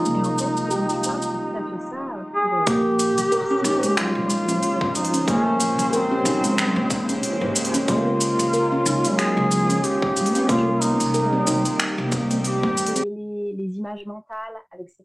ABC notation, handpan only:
X:1
M:4/4
L:1/16
Q:"Swing 16ths" 1/4=92
K:Bbdor
V:1 name="Handpan"
B,4 G F3 z8 | B,4 B D E A, z3 D4 D | B,4 B D E A, z3 D4 D | B,4 B D E A, z3 D4 D |
B,4 B C E G, z3 C4 C |]